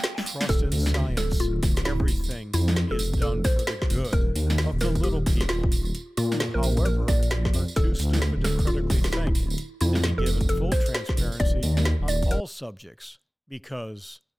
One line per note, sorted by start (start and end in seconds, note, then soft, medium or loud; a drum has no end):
0.04 snare loud
0.04 closed hi-hat medium
0.04 tambourine soft
0.18 snare medium
0.26 open hi-hat loud
0.26 tambourine loud
0.41 snare medium
0.41 tambourine soft
0.49 0.67 D1 loud
0.49 0.62 A4 loud
0.49 kick loud
0.49 closed hi-hat medium
0.49 tambourine soft
0.72 1.03 D2 loud
0.72 open hi-hat loud
0.72 tambourine medium
0.86 snare medium
0.86 tambourine soft
0.94 snare loud
0.94 closed hi-hat medium
0.94 tambourine soft
1.09 1.15 D1 medium
1.17 1.59 D1 medium
1.17 1.30 A4 medium
1.17 snare medium
1.17 open hi-hat loud
1.17 tambourine medium
1.31 kick medium
1.31 closed hi-hat soft
1.31 tambourine medium
1.40 1.53 F4 medium
1.40 closed hi-hat medium
1.40 tambourine soft
1.63 2.27 D1 medium
1.63 kick loud
1.63 snare soft
1.63 open hi-hat loud
1.63 tambourine medium
1.76 snare medium
1.76 closed hi-hat medium
1.76 tambourine medium
1.85 2.03 E4 medium
1.85 snare loud
1.85 closed hi-hat medium
1.85 tambourine soft
2.00 kick loud
2.08 open hi-hat loud
2.08 tambourine medium
2.24 tambourine medium
2.30 closed hi-hat medium
2.30 tambourine soft
2.53 2.84 F2 loud
2.53 2.71 E4 loud
2.53 open hi-hat loud
2.53 tambourine loud
2.68 snare medium
2.68 tambourine medium
2.76 snare loud
2.76 closed hi-hat medium
2.76 tambourine soft
2.91 2.97 F1 medium
2.91 3.04 A4 medium
2.99 3.41 F1 medium
2.99 open hi-hat loud
2.99 tambourine loud
3.13 kick medium
3.13 closed hi-hat soft
3.13 tambourine medium
3.22 3.35 A4 medium
3.22 closed hi-hat medium
3.22 tambourine soft
3.44 3.62 C5 medium
3.44 kick loud
3.44 snare soft
3.44 open hi-hat loud
3.44 tambourine medium
3.59 closed hi-hat medium
3.59 tambourine medium
3.67 snare loud
3.67 closed hi-hat medium
3.67 tambourine soft
3.82 kick medium
3.82 snare medium
3.90 4.00 F1 medium
3.90 open hi-hat loud
3.90 tambourine medium
4.04 tambourine soft
4.12 4.31 D#1 loud
4.12 4.26 A#4 loud
4.12 kick loud
4.12 closed hi-hat medium
4.12 tambourine soft
4.35 4.66 D#2 loud
4.35 open hi-hat loud
4.35 tambourine loud
4.50 snare medium
4.50 tambourine medium
4.58 snare loud
4.58 closed hi-hat medium
4.58 tambourine soft
4.73 4.79 D#1 medium
4.81 5.23 D#1 medium
4.81 4.94 A#4 medium
4.81 snare medium
4.81 open hi-hat loud
4.81 tambourine medium
4.95 kick medium
4.95 closed hi-hat soft
4.95 tambourine medium
5.03 5.17 G4 medium
5.03 closed hi-hat medium
5.03 tambourine soft
5.26 5.91 D#1 medium
5.26 kick loud
5.26 snare soft
5.26 open hi-hat loud
5.26 tambourine medium
5.40 snare medium
5.40 closed hi-hat medium
5.40 tambourine medium
5.49 5.66 F4 medium
5.49 snare loud
5.49 closed hi-hat medium
5.49 tambourine soft
5.63 kick loud
5.72 open hi-hat loud
5.72 tambourine medium
5.85 tambourine medium
5.95 closed hi-hat medium
5.95 tambourine soft
6.17 6.48 A#2 loud
6.17 6.35 F4 loud
6.17 open hi-hat loud
6.17 tambourine medium
6.32 snare medium
6.32 tambourine medium
6.40 snare loud
6.40 closed hi-hat medium
6.40 tambourine soft
6.54 6.61 A#1 medium
6.54 6.68 A#4 medium
6.63 6.85 A#1 medium
6.63 open hi-hat medium
6.63 tambourine medium
6.77 kick medium
6.77 closed hi-hat soft
6.77 tambourine soft
6.85 7.04 A#1 medium
6.85 6.98 A#4 medium
6.85 closed hi-hat medium
6.85 tambourine soft
7.08 7.50 A#1 medium
7.08 7.25 D5 medium
7.08 kick loud
7.08 snare soft
7.08 open hi-hat loud
7.08 tambourine loud
7.23 closed hi-hat medium
7.23 tambourine medium
7.31 snare loud
7.31 closed hi-hat medium
7.45 kick medium
7.45 snare medium
7.54 7.64 F2 medium
7.54 open hi-hat loud
7.54 tambourine medium
7.68 tambourine medium
7.76 7.95 D1 loud
7.76 7.89 A4 loud
7.76 kick loud
7.76 closed hi-hat medium
7.76 tambourine soft
7.99 8.30 D2 loud
7.99 open hi-hat loud
7.99 tambourine loud
8.13 snare medium
8.13 tambourine medium
8.22 snare loud
8.22 closed hi-hat medium
8.36 8.42 D1 medium
8.44 8.86 D1 medium
8.44 8.57 A4 medium
8.44 snare medium
8.44 open hi-hat loud
8.44 tambourine loud
8.59 kick medium
8.59 closed hi-hat soft
8.59 tambourine medium
8.67 8.80 F4 medium
8.67 closed hi-hat medium
8.67 tambourine soft
8.90 9.55 D1 loud
8.90 kick loud
8.90 snare soft
8.90 open hi-hat loud
8.90 tambourine medium
9.04 snare medium
9.04 closed hi-hat medium
9.04 tambourine medium
9.13 9.30 E4 medium
9.13 snare loud
9.13 closed hi-hat medium
9.27 kick loud
9.35 open hi-hat loud
9.35 tambourine medium
9.50 tambourine medium
9.58 closed hi-hat medium
9.58 tambourine soft
9.81 10.12 F2 loud
9.81 9.98 E4 medium
9.81 open hi-hat loud
9.81 tambourine medium
9.95 snare medium
9.95 tambourine medium
10.04 snare loud
10.04 closed hi-hat medium
10.04 tambourine soft
10.18 10.24 F1 medium
10.18 10.32 A4 medium
10.26 10.68 F1 medium
10.26 open hi-hat loud
10.26 tambourine medium
10.41 kick medium
10.41 closed hi-hat soft
10.41 tambourine soft
10.49 10.62 A4 medium
10.49 closed hi-hat medium
10.49 tambourine soft
10.72 10.89 C5 loud
10.72 kick loud
10.72 snare soft
10.72 open hi-hat loud
10.72 tambourine medium
10.86 closed hi-hat medium
10.86 tambourine medium
10.95 snare loud
10.95 closed hi-hat medium
11.09 kick medium
11.09 snare medium
11.17 11.28 F1 medium
11.17 open hi-hat loud
11.17 tambourine medium
11.32 tambourine medium
11.40 11.58 D#1 loud
11.40 11.53 D5 loud
11.40 kick loud
11.40 closed hi-hat medium
11.40 tambourine soft
11.63 11.94 D#2 loud
11.63 open hi-hat loud
11.63 tambourine medium
11.77 snare medium
11.77 tambourine medium
11.85 snare loud
11.85 closed hi-hat medium
11.85 tambourine soft
12.00 12.06 D#1 medium
12.08 12.40 D#1 medium
12.08 12.21 D5 medium
12.08 open hi-hat loud
12.08 tambourine medium
12.22 kick medium
12.22 closed hi-hat soft
12.22 tambourine medium
12.31 12.40 A#4 medium
12.31 closed hi-hat medium
12.31 tambourine soft